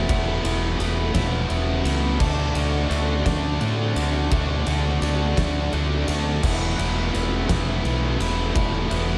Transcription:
0.08 E1 E3 A3 B3 E4, kick, ride
0.43 E1 E3 A3 B3 E4, ride
0.78 E1 E3 A3 B3 E4, ride
1.14 E1 E3 A3 B3 E4, kick, snare, ride
1.48 E1 E3 A3 B3 E4, ride
1.84 C#2 E3 A3 B3 E4, ride
2.19 D2 D3 A3 D4 F#4, kick, crash
2.54 D2 D3 A3 D4 F#4, ride
2.89 D2 D3 A3 D4 F#4, ride
3.24 D2 D3 A3 D4 F#4, kick, snare, ride
3.59 A2 D3 A3 D4 F#4, ride
3.95 D2 D3 A3 D4 F#4, ride
4.31 D2 D3 A3 D4 F#4, kick, ride
4.67 D2 D3 A3 D4 F#4, ride
5.01 D2 D3 A3 D4 F#4, ride
5.37 D2 D3 A3 D4 F#4, kick, snare, ride
5.72 D2 D3 A3 D4 F#4, ride
6.08 D2 D3 A3 D4 F#4, ride
6.43 E1 E3 A3 B3 E4, kick, crash
6.78 E1 E3 A3 B3 E4, ride
7.13 E1 E3 A3 B3 E4, ride
7.48 E1 E3 A3 B3 E4, kick, snare, ride
7.84 B1 E3 A3 B3 E4, ride
8.19 E1 E3 A3 B3 E4, ride
8.55 E1 E3 A3 B3 E4, kick, ride
8.90 E1 E3 A3 B3 E4, ride

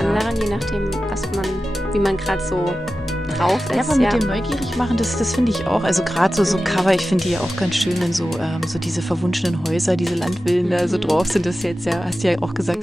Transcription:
Already playing: A2 A3 E4 A4 C#5 C#6
0.00 A1 C#4 C#5
0.11 D#5
0.20 E2 B4 C#5, snare, closed hi-hat
0.31 A1, closed hi-hat
0.36 closed hi-hat
0.41 A2 A4, cross-stick, closed hi-hat
0.46 closed hi-hat
0.51 C#3
0.61 G#1 D#3 G#4 B4 D#5 B5, closed hi-hat
0.82 D#4
0.92 A4, closed hi-hat
1.02 G#4 D#5
1.23 D#2 B3 F#4, cross-stick, closed hi-hat
1.34 G#1, closed hi-hat
1.44 D#3 G#4, snare, closed hi-hat
1.64 D#4 C#5
1.75 B4, closed hi-hat
1.85 G#4
2.05 D#3 B4, cross-stick, closed hi-hat
2.26 D#3 B4 D#5, closed hi-hat
2.47 D#4
2.57 A4
2.67 B4 C#5 D#5
2.87 D#2 B3 C#5, cross-stick, closed hi-hat
2.98 G#1
3.08 D#3 B4, closed hi-hat
3.19 A1
3.29 G#2 D#4 D#5
3.39 C#5
3.49 D#5, snare, closed hi-hat
3.60 closed hi-hat
3.66 D#3, cross-stick, closed hi-hat
3.73 closed hi-hat
3.90 E1 E3 E4 C#5, closed hi-hat
4.11 E4
4.21 B4, closed hi-hat
4.31 G#4 E5
4.52 E1 B3 F#4, cross-stick, closed hi-hat
4.62 E2, closed hi-hat
4.72 E3 G#4, snare, closed hi-hat
4.93 E4 C#5
5.03 B4, closed hi-hat
5.14 G#4
5.34 E3 B4, cross-stick, closed hi-hat
5.54 E3 C#5 D#5, closed hi-hat
5.75 E4
5.85 B4
5.96 C#5 E5
6.16 B3 D#5, cross-stick, closed hi-hat
6.37 E3 C#5, closed hi-hat
6.57 E4 D#5
6.68 D#5
6.78 C#5, snare, closed hi-hat
6.88 closed hi-hat
6.93 closed hi-hat
6.98 E3 B4, cross-stick, closed hi-hat
7.04 closed hi-hat
7.19 G#2, closed hi-hat, crash, downlifter
7.39 B3
7.50 closed hi-hat
7.60 D#4
7.81 G#3, closed hi-hat
7.91 closed hi-hat
7.96 closed hi-hat
8.01 G#2, snare, closed hi-hat
8.06 closed hi-hat
8.22 B3
8.32 closed hi-hat
8.63 G#2, cross-stick, closed hi-hat
8.83 G#2, closed hi-hat
9.04 B3
9.25 D#4
9.45 G#3, closed hi-hat
9.66 G#2, closed hi-hat
9.86 B3
10.07 snare, closed hi-hat
10.17 closed hi-hat
10.22 closed hi-hat
10.27 G#2, cross-stick, closed hi-hat, open hi-hat
10.32 closed hi-hat
10.48 A2, closed hi-hat
10.69 C#4
10.79 closed hi-hat
10.89 E4
11.10 A3, closed hi-hat
11.20 closed hi-hat
11.25 closed hi-hat
11.30 A2, snare, closed hi-hat
11.35 closed hi-hat
11.50 C#4
11.61 closed hi-hat
11.92 A2, cross-stick, closed hi-hat
12.12 A2, closed hi-hat
12.33 C#4
12.53 E4

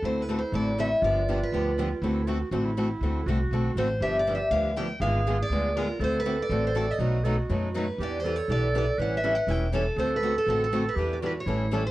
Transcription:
0.02 D2 D3 A3 C4 E4 F#4 A4 C5
0.22 B4
0.29 D3 A3 C4 F#4 A4
0.39 C5
0.52 A1 D3 A3 C4 F#4 A4 D5
0.78 D3 A3 C4 F#4 A4 E5
1.02 G1 D3 F3 B3 D4 F4 G4 D5
1.28 D3 F3 B3 D4 G4
1.43 B4
1.52 D2 D3 F3 B3 D4 G4
1.78 D3 F3 B3 D4 G4
2.02 D2 D3 A3 C4 E4 F#4 A4
2.27 D3 A3 C4 F#4 A4
2.52 A1 D3 A3 C4 F#4 A4
2.65 E4
2.77 D3 A3 C4 F#4 A4
3.01 D2 D3 A3 C4 F#4 A4
3.26 C2 D3 A3 C4 F#4 A4
3.51 B1 D3 A3 C4 F#4 A4
3.75 A1 D3 A3 C4 F#4 A4 C5
4.00 G1 D3 F3 B3 D4 G4 E5
4.04 G4
4.19 D5
4.28 D3 F3 B3 D4 G4
4.35 E5
4.51 D2 D3 F3 B3 D4 G4 F5
4.77 D3 F3 B3 D4 G4 G5
5.00 G#1 D3 G#3 B3 F4 G#4 F5
5.27 D3 G#3 B3 F4 G#4
5.42 D5
5.49 D2 D3 G#3 B3 F4 G#4
5.76 D3 G#3 B3 F4 G#4 A#4
5.99 D2 D3 A3 C4 F#4 A4
6.04 C5
6.19 B4
6.26 D3 A3 C4 F#4 A4
6.42 D5
6.49 A1 D3 A3 C4 F#4 A4
6.67 C5
6.75 D3 A3 C4 F#4 A4 D5
6.91 D#5
6.99 B1 B2 F#3 A3 D#4 F#4 B4
7.24 B2 F#3 A3 D#4 F#4 A4 B4
7.38 F#4
7.50 F#2 B2 F#3 A3 D#4 F#4 B4
7.76 B2 F#3 A3 D#4 F#4 B4
7.98 E2 E3 G3 B3 D4 E4 G4 B4
8.03 D5
8.20 C5
8.24 E3 G3 B3 D4 E4 G4 A4 B4
8.36 C#5
8.48 B1 E3 G3 B3 D4 E4 G4 B4 D5
8.74 E3 G3 B3 D4 E4 G4 B4 D5
8.98 A1 E3 G3 C#4 E4 A4 B4 F#5
9.17 E5
9.23 E3 G3 C#4 E4 A4
9.35 F#5
9.47 E1 E3 G3 C#4 E4 A4 G5
9.72 E3 G3 C#4 E4 A4
9.96 D2 D3 A3 C4 F#4 A4 C5
10.16 B4
10.23 D3 A3 C4 F#4 A4
10.38 A4
10.47 A1 D3 A3 C4 F#4 A4
10.64 A4
10.72 D3 A3 C4 F#4 A4
10.89 B4
10.96 E2 E3 G3 B3 D4 E4 G4 B4
11.13 D5
11.21 E3 G3 B3 D4 E4 F#4 G4 B4
11.26 B4
11.40 C#5
11.46 A1 E3 G3 C#4 E4 A4
11.72 E3 G3 C#4 E4 A4
11.87 C5

